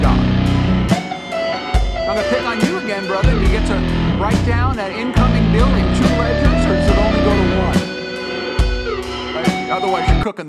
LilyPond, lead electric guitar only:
\new Staff \with { instrumentName = "Lead electric guitar" } { \time 4/4 \key b \minor \tempo 4 = 70 r4 fis''16 eis''16 e''16 fis''16 eis''16 e''16 d''16 b'16 b'4 | r2. e''16 d''16 e''16 d''16 | e''16 d''16 b'2 r8 fis''4 | }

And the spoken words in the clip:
God. I'm going to pick on you again, brother. Do you get to write down an incoming bill in two ledgers or does it only go to one? Otherwise, you're cooking